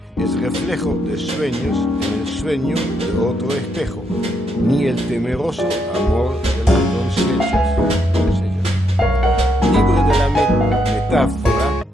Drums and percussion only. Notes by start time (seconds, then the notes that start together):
0.17 brush sweep, kick
0.54 snare, hi-hat pedal
0.90 brush sweep, kick
1.28 snare, hi-hat pedal
1.52 snare
1.65 brush sweep, kick
2.01 snare, hi-hat pedal
2.26 snare
2.39 brush sweep, kick
2.75 snare, hi-hat pedal
2.99 snare
3.12 brush sweep, kick
3.49 snare, hi-hat pedal
3.73 snare
3.86 brush sweep, kick
4.23 snare, hi-hat pedal
4.47 snare
4.60 brush sweep, kick
4.97 snare, hi-hat pedal
5.33 brush sweep, kick
5.70 snare, hi-hat pedal
5.94 snare
6.07 brush sweep, kick
6.44 snare, hi-hat pedal
6.66 kick, ride
6.80 brush sweep
7.16 snare, hi-hat pedal
7.40 snare
7.53 brush sweep, kick
7.77 kick
7.90 snare, hi-hat pedal
8.13 snare
8.27 brush sweep, kick
8.64 snare, hi-hat pedal
8.88 snare
9.01 brush sweep, kick
9.38 snare, hi-hat pedal
9.62 snare
9.75 brush sweep, kick
10.12 snare, hi-hat pedal
10.36 snare
10.49 brush sweep, kick
10.85 snare, hi-hat pedal
11.22 brush sweep, kick
11.45 kick, ride
11.59 hi-hat pedal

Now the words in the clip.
es reflejo de sueños en el sueño de otro espejo, ni el temeroso amor de las doncellas. Doncellas, sí. libre de la met- metáfora